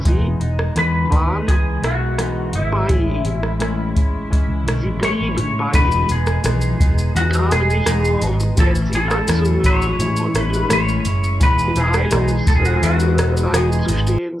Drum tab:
HH |x-x-x-x-x-x-x-x-|x-x-x-x-x-x-x-x-|x-x-x-x-x-x-x-x-|x-x-x-x-x-x-x-x-|
SH |----------------|----------------|xxxxxxxxxxxxxxxx|xxxxxxxxxxxxxxxx|
SD |---rr-----r-r---|---rr-----r-r---|---rr-----r-r---|---rr-----r-r---|
BD |o-----o-o-------|o-----o-o-------|o-----o---------|o-----o---------|

HH |x-x-x-x-x-x-x-x-|
SH |xxxxxxxxxxxxxxxx|
SD |---rr-----r-r---|
BD |o-----o---------|